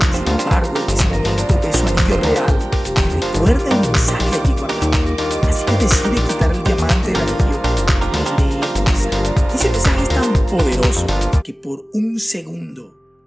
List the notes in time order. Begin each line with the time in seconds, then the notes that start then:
Already playing: F1 F3 G3 A#3 D4 F4 G4 F5 A#5
0.02 kick, clap, closed hi-hat, shaker
0.14 D4 F4 G4 C5, closed hi-hat, shaker
0.26 D2 F3 G3 A#3 D4 F4, open hi-hat
0.39 D4 F4 G4 C5, closed hi-hat, shaker
0.51 kick, closed hi-hat, shaker
0.64 closed hi-hat, shaker
0.75 D4 F4 G4 A#4, open hi-hat
0.88 G1, closed hi-hat, shaker
1.00 muted clean electric guitar stroke, kick, clap, closed hi-hat, shaker
1.13 A#4, closed hi-hat, shaker
1.25 G1 F3 G3 A#3 D4 F4 G5, open hi-hat
1.37 D5, muted clean electric guitar stroke, closed hi-hat, shaker
1.49 G1 F3 G3 A#3 D4 F4, kick, closed hi-hat, shaker
1.62 closed hi-hat, shaker
1.74 A#1 D4 F4 G4 A#4 C5, open hi-hat
1.87 F1, closed hi-hat, shaker
1.98 kick, clap, closed hi-hat, shaker
2.11 D4 F4 G4 C5, closed hi-hat, shaker
2.23 D2 F3 G3 A#3 D4 F4 A#4 A#5, open hi-hat
2.36 D4 F4 G4 C5, closed hi-hat, shaker
2.48 G1 G5, kick, closed hi-hat, shaker
2.60 closed hi-hat, shaker
2.72 D4 F4 G4 A#4, kick, open hi-hat
2.85 F1 G4, closed hi-hat, shaker
2.97 F1 G5, muted clean electric guitar stroke, kick, clap, closed hi-hat, shaker
3.09 F2, closed hi-hat, shaker
3.21 G1 F3 G3 A#3 D4 F4 C5, open hi-hat
3.34 G1, closed hi-hat, shaker
3.46 D#2 D#3 G3 A#3 F4 D5 D6, kick, closed hi-hat, shaker
3.59 closed hi-hat, shaker
3.71 G2 D4 D#4 G4 A#4, open hi-hat
3.83 A#1, closed hi-hat, shaker
3.95 kick, clap, closed hi-hat, shaker
4.08 D4 D#4 G4 C5, closed hi-hat, shaker
4.19 A#1 D#3 G3 A#3 F4 D5, open hi-hat
4.32 D4 D#4 G4 C5, closed hi-hat, shaker
4.45 kick, closed hi-hat, shaker
4.57 closed hi-hat, shaker
4.69 D4 D#4 G4 A#4, open hi-hat
4.81 D#2, closed hi-hat, shaker
4.93 kick, clap, closed hi-hat, shaker
5.05 A#4, closed hi-hat, shaker
5.18 D#2 D#3 G3 A#3 D4 F4, open hi-hat
5.31 D#5, muted clean electric guitar stroke, closed hi-hat, shaker
5.42 D#2 D#3 G3 A#3 F4 D5, kick, closed hi-hat, shaker
5.55 closed hi-hat, shaker
5.67 G2 D4 D#4 G4 C5, open hi-hat
5.80 A#1, closed hi-hat, shaker
5.92 A#4, kick, clap, closed hi-hat, shaker
6.04 D4 D#4 G4 A#4, closed hi-hat, shaker
6.16 A#1 D#3 G3 A#3 F4 D5, open hi-hat
6.29 D4 D#4 G4 A#4, closed hi-hat, shaker
6.41 D#2, kick, closed hi-hat, shaker
6.54 closed hi-hat, shaker
6.66 D4 D#4 G4 C5, kick, open hi-hat
6.78 D#2, closed hi-hat, shaker
6.90 kick, clap, closed hi-hat, shaker
7.03 A#1 A#4, closed hi-hat, shaker
7.14 G1 F3 G3 A#3 D4 F4 G4 A#4 F5 A#5, open hi-hat
7.27 closed hi-hat, shaker
7.39 G1 F3 G3 A#3 D4 F4, kick, closed hi-hat, shaker
7.52 closed hi-hat, shaker
7.64 A#1 D4 F4 G4 A#4, open hi-hat
7.76 F1, closed hi-hat, shaker
7.88 kick, clap, closed hi-hat, shaker
8.01 D4 F4 G4 A#4, closed hi-hat, shaker
8.12 D2 F3 G3 A#3 D4 F4, open hi-hat
8.26 D4 F4 G4 A#4, closed hi-hat, shaker
8.38 kick, closed hi-hat, shaker
8.51 closed hi-hat, shaker
8.62 D4 F4 G4 A#4, open hi-hat
8.75 G1, closed hi-hat, shaker
8.87 muted clean electric guitar stroke, kick, clap, closed hi-hat, shaker
8.99 A#4, closed hi-hat, shaker
9.12 G1 F3 G3 A#3 D4 F4, open hi-hat
9.24 D5, muted clean electric guitar stroke, closed hi-hat, shaker
9.36 G1 F3 G3 A#3 D4 F4, kick, closed hi-hat, shaker
9.49 closed hi-hat, shaker
9.61 A#1 D4 F4 G4 C5, open hi-hat
9.73 F1, closed hi-hat, shaker
9.85 kick, clap, closed hi-hat, shaker
9.98 D4 F4 G4 A#4 C5, closed hi-hat, shaker
10.09 D2 F3 G3 A#3 D4 F4 A#4, open hi-hat
10.22 D4 F4 G4 C5, closed hi-hat, shaker
10.35 G1, kick, closed hi-hat, shaker
10.48 closed hi-hat, shaker
10.59 D4 F4 G4 C5, kick, open hi-hat
10.72 G1 G4, closed hi-hat, shaker
10.84 muted clean electric guitar stroke, kick, clap, closed hi-hat, shaker
10.97 F2, closed hi-hat, shaker
11.08 G1 F3 G3 A#3 D4 F4, open hi-hat
11.21 muted clean electric guitar stroke, closed hi-hat, shaker
11.32 D#2 D#3 G3 A#3 F4 G4 D5 D6, kick, closed hi-hat, shaker